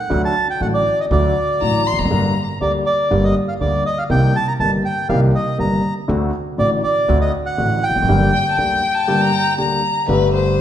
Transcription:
0.00 0.22 F#5 medium
0.10 0.32 D2 medium
0.10 0.32 D3 medium
0.10 0.32 F#3 soft
0.10 0.32 A3 soft
0.10 0.32 F#4 medium
0.25 0.48 A5 medium
0.50 0.61 G5 medium
0.61 0.82 A1 medium
0.61 0.82 A1 soft
0.61 0.82 A2 soft
0.61 0.82 D3 soft
0.61 0.82 F#3 soft
0.61 0.82 A3 soft
0.61 0.82 F#4 soft
0.61 0.67 F#5 medium
0.74 0.99 D5 medium
1.00 1.06 D#5 medium
1.11 1.32 D2 medium
1.11 1.32 D3 medium
1.11 1.32 F#3 soft
1.11 1.32 A3 soft
1.11 1.32 F#4 medium
1.11 1.82 D5 medium
1.61 1.82 A1 soft
1.61 1.82 A2 soft
1.61 1.82 D3 soft
1.61 1.82 F#3 soft
1.61 1.82 A3 soft
1.61 1.82 F#4 soft
1.61 1.88 A#5 medium
1.87 2.01 C6 medium
1.92 1.98 E1 soft
1.92 1.99 E2 soft
1.99 2.05 F1 soft
1.99 2.05 F2 soft
1.99 2.49 A#5 medium
2.05 2.11 F#1 medium
2.05 2.11 F#2 medium
2.11 2.32 G1 medium
2.11 2.32 G2 medium
2.11 2.32 D3 medium
2.11 2.32 G3 soft
2.11 2.32 A#3 soft
2.11 2.32 G4 medium
2.61 2.82 D2 soft
2.61 2.82 D3 soft
2.61 2.82 G3 soft
2.61 2.82 A#3 soft
2.61 2.82 G4 soft
2.61 2.72 D5 medium
2.86 3.24 D5 medium
3.10 3.32 G1 medium
3.10 3.32 G2 medium
3.10 3.31 D3 soft
3.10 3.31 G3 soft
3.10 3.32 A#3 soft
3.10 3.32 G4 medium
3.24 3.35 D#5 medium
3.49 3.54 F5 medium
3.61 3.81 D2 soft
3.61 3.82 D2 soft
3.61 3.81 D3 soft
3.61 3.82 G3 soft
3.61 3.82 A#3 soft
3.61 3.82 G4 soft
3.61 3.84 D5 medium
3.86 3.98 D#5 medium
3.98 4.04 F5 medium
4.10 4.31 C2 medium
4.10 4.31 C3 medium
4.10 4.31 D#3 medium
4.10 4.31 A#3 soft
4.10 4.31 C4 soft
4.10 4.31 G4 medium
4.10 4.36 G5 medium
4.36 4.47 A5 medium
4.48 4.53 A#5 medium
4.59 4.80 G1 soft
4.59 4.80 G2 soft
4.59 4.81 D#3 soft
4.59 4.81 A#3 soft
4.59 4.81 C4 soft
4.59 4.81 G4 soft
4.59 4.71 A5 medium
4.85 5.08 G5 medium
5.09 5.30 C2 medium
5.09 5.30 C3 medium
5.09 5.30 D#3 medium
5.09 5.30 A#3 soft
5.09 5.30 C4 medium
5.09 5.30 G4 medium
5.09 5.20 F5 medium
5.35 5.58 D#5 medium
5.58 5.80 G1 soft
5.58 5.80 G1 medium
5.58 5.80 G2 soft
5.58 5.79 D#3 soft
5.58 5.80 A#3 soft
5.58 5.80 C4 soft
5.58 5.80 G4 soft
5.58 5.94 A#5 medium
6.08 6.29 D2 medium
6.08 6.30 D2 medium
6.08 6.29 D3 medium
6.08 6.29 A3 medium
6.08 6.30 C4 medium
6.08 6.30 F#4 medium
6.58 6.79 A1 soft
6.58 6.80 A1 soft
6.58 6.79 A2 soft
6.58 6.79 D3 soft
6.58 6.79 A3 soft
6.58 6.79 C4 soft
6.58 6.79 F#4 soft
6.58 6.70 D5 medium
6.84 7.18 D5 medium
7.08 7.29 D2 medium
7.08 7.30 D2 medium
7.08 7.29 D3 medium
7.08 7.29 A3 medium
7.08 7.29 C4 medium
7.08 7.30 F#4 medium
7.21 7.32 D#5 medium
7.46 7.84 F#5 medium
7.58 7.79 A1 medium
7.58 7.79 A1 soft
7.58 7.79 A2 soft
7.58 7.79 D3 soft
7.58 7.79 A3 soft
7.58 7.79 C4 soft
7.58 7.79 F#4 soft
7.83 9.54 G5 medium
7.90 7.95 E1 soft
7.90 7.96 E2 soft
7.96 8.02 F1 medium
7.96 8.02 F2 medium
8.02 8.08 F#1 medium
8.02 8.08 F#2 medium
8.08 8.29 G1 medium
8.08 8.29 G2 medium
8.08 8.29 D3 medium
8.08 8.29 G3 medium
8.08 8.29 A#3 medium
8.08 8.30 G4 medium
8.33 8.50 G5 medium
8.51 8.58 A5 soft
8.57 8.79 D2 medium
8.57 8.79 D2 soft
8.57 8.79 D3 soft
8.57 8.79 G3 soft
8.57 8.79 A#3 soft
8.57 8.79 G4 soft
8.57 8.96 G5 medium
8.94 9.23 A5 medium
9.08 9.29 G1 medium
9.08 9.29 G2 medium
9.08 9.29 D3 soft
9.08 9.29 G3 soft
9.08 9.29 A#3 soft
9.08 9.29 G4 medium
9.21 9.57 A#5 medium
9.58 9.79 D2 soft
9.58 9.79 D3 soft
9.58 9.79 G3 soft
9.58 9.79 A#3 soft
9.58 9.79 G4 soft
9.58 10.05 A#5 medium
10.07 10.60 G1 medium
10.07 10.60 G2 medium
10.07 10.60 D3 medium
10.07 10.60 G3 medium
10.07 10.60 A3 medium
10.07 10.60 G4 medium
10.07 10.32 B4 medium
10.35 10.60 C5 medium

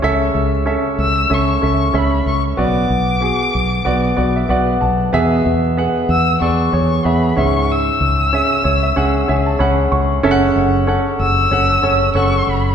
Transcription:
0.02 0.30 C#2 medium
0.02 0.95 C#3 medium
0.02 0.50 C#4 medium
0.02 0.51 A4 medium
0.02 0.51 E5 loud
0.35 0.76 C#2 medium
0.66 1.14 C#4 medium
0.66 1.14 A4 medium
0.66 1.15 E5 medium
0.99 1.25 C#2 medium
0.99 1.35 E6 medium
1.30 1.57 C#2 medium
1.30 1.54 C#4 medium
1.30 1.55 A4 soft
1.30 1.55 E5 medium
1.30 1.99 C#6 medium
1.62 1.89 C#2 medium
1.62 1.86 C#4 medium
1.62 1.87 A4 soft
1.62 1.87 E5 medium
1.94 2.21 C#2 medium
1.94 2.42 C#4 medium
1.94 2.42 A4 medium
1.94 2.42 E5 medium
1.94 2.27 B5 medium
2.26 2.52 C#2 medium
2.26 2.42 C#6 medium
2.57 2.85 B1 medium
2.57 3.05 B3 medium
2.57 3.06 F#4 medium
2.57 3.06 D5 medium
2.57 4.47 D6 medium
2.90 3.31 B1 medium
3.21 3.69 B3 medium
3.21 3.70 F#4 soft
3.21 3.70 G#4 medium
3.55 3.81 B1 medium
3.85 4.12 B1 medium
3.85 4.10 B3 medium
3.85 4.10 F#4 medium
3.85 4.10 D5 medium
4.16 4.44 B1 medium
4.16 4.41 B3 medium
4.16 4.42 F#4 medium
4.16 4.42 D5 medium
4.36 4.49 E5 soft
4.49 4.76 B1 medium
4.49 4.97 B3 medium
4.49 4.97 F#4 medium
4.49 4.98 D5 medium
4.49 4.80 F#5 medium
4.81 5.08 B1 medium
4.81 5.11 A5 medium
5.13 5.40 E2 medium
5.13 6.05 B2 medium
5.13 5.61 B3 medium
5.13 5.61 G#4 medium
5.13 5.61 E5 medium
5.46 5.87 E2 medium
5.77 6.25 B3 medium
5.77 6.25 G#4 medium
5.77 6.25 F#5 medium
6.09 6.35 E2 medium
6.09 6.40 E6 medium
6.40 6.67 E2 medium
6.40 6.65 B3 medium
6.40 6.65 G#4 soft
6.40 6.66 D5 medium
6.40 7.06 C#6 medium
6.72 6.99 E2 medium
6.72 6.97 B3 soft
6.72 6.97 G#4 soft
6.72 6.97 C#5 medium
7.04 7.31 E2 medium
7.04 7.37 B3 medium
7.04 7.35 G#4 medium
7.04 7.36 E5 medium
7.04 7.37 B5 medium
7.37 7.89 C#2 medium
7.37 8.29 G#2 soft
7.37 8.15 C#4 medium
7.37 8.15 G#4 medium
7.37 8.15 E5 medium
7.37 7.72 C#6 medium
7.71 9.61 E6 medium
8.01 8.42 C#2 medium
8.33 8.80 C#4 medium
8.33 8.81 G#4 soft
8.33 8.81 E5 medium
8.64 8.91 C#2 medium
8.64 8.81 C#5 medium
8.83 8.96 E5 medium
8.96 9.23 C#2 medium
8.96 9.20 C#4 medium
8.96 9.21 G#4 medium
8.96 9.21 F#5 medium
9.28 9.55 C#2 medium
9.28 9.52 C#4 medium
9.28 9.53 G#4 medium
9.28 9.53 E5 medium
9.28 9.45 G#5 medium
9.46 9.59 A5 medium
9.59 9.86 C#2 medium
9.59 10.07 C#4 medium
9.59 10.07 G#4 medium
9.59 10.08 F#5 medium
9.59 9.90 B5 medium
9.92 10.18 C#2 medium
9.92 10.22 C#6 medium
10.23 10.50 F#1 medium
10.23 11.15 C#3 medium
10.23 10.71 C#4 medium
10.23 10.71 A4 medium
10.23 10.31 E5 medium
10.31 10.75 F#5 loud
10.56 10.97 F#1 medium
10.87 11.35 C#4 medium
10.87 11.35 A4 medium
10.87 11.36 F#5 medium
11.19 11.46 F#1 medium
11.19 12.12 E6 medium
11.51 11.78 F#1 medium
11.51 11.75 C#4 medium
11.51 11.76 A4 medium
11.51 11.76 F#5 medium
11.82 12.09 F#1 medium
11.82 12.07 C#4 medium
11.82 12.07 A4 soft
11.82 12.08 C#5 medium
12.15 12.41 F#1 medium
12.15 12.63 C#4 medium
12.15 12.63 A4 medium
12.15 12.63 F#5 medium
12.15 12.50 C#6 medium
12.47 12.73 F#1 medium
12.47 12.74 B5 medium

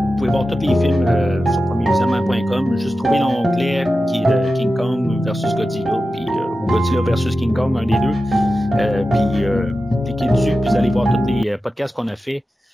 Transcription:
0.00 0.65 C#2 soft
0.00 0.67 G#2 soft
0.00 0.27 F5 medium
0.00 0.30 G5 medium
0.00 0.70 G#5 medium
0.28 0.67 C#3 soft
0.28 0.65 F5 medium
0.67 1.83 F2 medium
0.67 1.82 G#4 medium
0.67 1.08 D#5 medium
1.07 1.84 C3 soft
1.07 1.48 F5 medium
1.46 1.85 F3 soft
1.46 1.87 G#5 medium
1.86 3.02 G2 medium
1.86 3.02 C#5 medium
1.86 3.09 A#5 medium
2.26 3.03 G3 medium
2.66 3.04 A#3 medium
3.05 4.21 A#2 medium
3.05 4.21 C#5 medium
3.05 3.46 G5 medium
3.44 4.22 F3 medium
3.44 3.82 F5 medium
3.85 4.24 C#4 soft
3.85 4.26 D#5 medium
4.25 6.65 C3 medium
4.25 5.43 G4 medium
4.25 5.49 E5 medium
4.64 5.42 G3 soft
5.04 6.65 E3 soft
5.44 6.64 G3 soft
5.44 5.87 F5 medium
5.86 6.28 G5 medium
6.26 6.67 E4 soft
6.26 6.70 A#5 medium
6.67 7.87 F2 medium
6.67 7.96 C6 medium
6.71 7.89 G#5 medium
7.08 7.88 C3 soft
7.49 7.90 G#3 soft
7.90 9.08 C#2 medium
7.90 8.70 F5 medium
7.90 8.34 G#5 medium
8.32 9.10 G#2 soft
8.32 8.74 G5 medium
8.71 9.11 C#3 soft
8.71 9.10 F5 medium
9.11 10.26 C#2 medium
9.11 10.26 C#5 medium
9.11 10.19 F5 medium
9.51 10.27 A#2 soft
9.91 10.29 C#3 medium
10.21 10.28 F5 medium
10.28 11.43 C2 medium
10.28 11.43 G#4 medium
10.28 10.65 D#5 medium
10.66 11.43 G#2 soft
10.66 11.04 F5 medium
11.05 11.43 C3 soft
11.05 11.43 G#5 medium

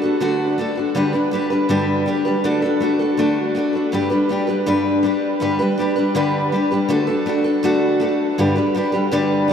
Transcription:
0.02 0.20 D4 soft
0.02 0.21 F#4 soft
0.02 0.21 A4 soft
0.20 0.58 D3 medium
0.20 0.57 A3 medium
0.20 0.59 D4 medium
0.20 0.59 F#4 medium
0.20 0.59 A4 medium
0.58 0.77 A3 medium
0.58 0.77 D4 medium
0.58 0.76 F#4 medium
0.58 0.74 A4 medium
0.76 0.95 D4 soft
0.76 0.96 F#4 soft
0.76 0.95 A4 soft
0.95 1.14 G2 medium
0.95 1.14 D3 medium
0.95 1.14 G3 medium
0.95 1.14 D4 medium
0.95 1.13 G4 medium
0.95 1.12 B4 medium
1.13 1.30 G3 soft
1.13 1.32 D4 soft
1.13 1.33 G4 soft
1.13 1.32 B4 soft
1.31 1.51 G3 medium
1.31 1.51 D4 medium
1.31 1.50 G4 medium
1.31 1.49 B4 medium
1.50 1.69 G3 soft
1.50 1.69 D4 soft
1.50 1.69 G4 soft
1.50 1.69 B4 soft
1.69 2.07 G2 medium
1.69 2.07 D3 medium
1.69 2.05 G3 medium
1.69 2.07 D4 medium
1.69 2.07 G4 medium
1.69 2.08 B4 medium
2.06 2.25 G3 medium
2.06 2.26 D4 medium
2.06 2.25 G4 medium
2.06 2.24 B4 medium
2.25 2.44 G3 soft
2.25 2.44 D4 soft
2.25 2.45 G4 soft
2.25 2.44 B4 soft
2.44 2.63 D3 medium
2.44 2.63 A3 medium
2.44 2.63 D4 medium
2.44 2.63 F#4 medium
2.44 2.61 A4 medium
2.62 2.81 D4 soft
2.62 2.82 F#4 soft
2.62 2.81 A4 medium
2.80 3.00 A3 medium
2.80 3.00 D4 medium
2.80 3.00 F#4 medium
2.80 2.98 A4 medium
2.99 3.18 D4 soft
2.99 3.18 F#4 soft
2.99 3.18 A4 soft
3.17 3.55 D3 medium
3.17 3.54 A3 medium
3.17 3.56 D4 medium
3.17 3.56 F#4 medium
3.17 3.57 A4 medium
3.55 3.74 A3 medium
3.55 3.75 D4 medium
3.55 3.74 F#4 medium
3.55 3.72 A4 medium
3.73 3.93 D4 soft
3.73 3.93 F#4 soft
3.73 3.92 A4 soft
3.92 4.11 G2 medium
3.92 4.11 D3 medium
3.92 4.12 G3 medium
3.92 4.11 D4 medium
3.92 4.10 G4 medium
3.92 4.08 B4 medium
4.10 4.28 G3 soft
4.10 4.29 D4 soft
4.10 4.30 G4 soft
4.10 4.29 B4 soft
4.29 4.48 G3 soft
4.29 4.48 D4 medium
4.29 4.47 G4 medium
4.29 4.46 B4 medium
4.47 4.66 G3 soft
4.47 4.66 D4 soft
4.47 4.67 G4 soft
4.47 4.66 B4 soft
4.66 5.04 G2 medium
4.66 5.04 D3 medium
4.66 5.02 G3 medium
4.66 5.04 D4 medium
4.66 5.04 G4 medium
4.66 5.05 B4 medium
5.03 5.40 G3 medium
5.03 5.41 D4 medium
5.03 5.41 G4 medium
5.03 5.41 B4 medium
5.40 5.59 G2 medium
5.40 5.60 D3 medium
5.40 5.60 G3 medium
5.40 5.60 D4 medium
5.40 5.59 G4 medium
5.40 5.58 B4 medium
5.59 5.76 G3 soft
5.59 5.78 D4 soft
5.59 5.79 G4 soft
5.59 5.78 B4 medium
5.78 5.97 G3 medium
5.78 5.97 D4 medium
5.78 5.95 G4 medium
5.78 5.94 B4 medium
5.96 6.14 G3 soft
5.96 6.15 D4 soft
5.96 6.15 G4 soft
5.96 6.15 B4 soft
6.15 6.52 G2 medium
6.15 6.52 D3 medium
6.15 6.51 G3 medium
6.15 6.53 D4 medium
6.15 6.53 G4 medium
6.15 6.53 B4 loud
6.52 6.71 G3 medium
6.52 6.72 D4 medium
6.52 6.70 G4 medium
6.52 6.69 B4 medium
6.71 6.89 G3 soft
6.71 6.89 D4 soft
6.71 6.90 G4 soft
6.71 6.90 B4 soft
6.89 7.08 D3 medium
6.89 7.08 A3 medium
6.89 7.09 D4 medium
6.89 7.07 F#4 medium
6.89 7.06 A4 medium
7.07 7.26 D4 soft
7.07 7.27 F#4 soft
7.07 7.26 A4 medium
7.26 7.45 A3 medium
7.26 7.46 D4 medium
7.26 7.45 F#4 medium
7.26 7.43 A4 medium
7.44 7.63 D4 soft
7.44 7.64 F#4 soft
7.44 7.64 A4 medium
7.63 8.01 D3 medium
7.63 7.99 A3 medium
7.63 8.01 D4 medium
7.63 8.01 F#4 medium
7.63 8.02 A4 loud
8.00 8.38 A3 medium
8.00 8.39 D4 medium
8.00 8.39 F#4 medium
8.00 8.39 A4 medium
8.38 8.57 G2 medium
8.38 8.57 D3 medium
8.38 8.57 G3 medium
8.38 8.57 D4 medium
8.38 8.55 G4 medium
8.38 8.54 B4 medium
8.56 8.73 G3 soft
8.56 8.74 D4 soft
8.56 8.75 G4 soft
8.56 8.75 B4 medium
8.75 8.94 G3 medium
8.75 8.93 D4 medium
8.75 8.92 G4 medium
8.75 8.91 B4 medium
8.92 9.11 G3 soft
8.92 9.12 D4 soft
8.92 9.12 G4 soft
8.92 9.12 B4 medium
9.11 9.49 G2 medium
9.11 9.50 D3 medium
9.11 9.47 G3 medium
9.11 9.48 D4 medium
9.11 9.49 G4 medium
9.11 9.50 B4 medium
9.48 9.52 G3 medium

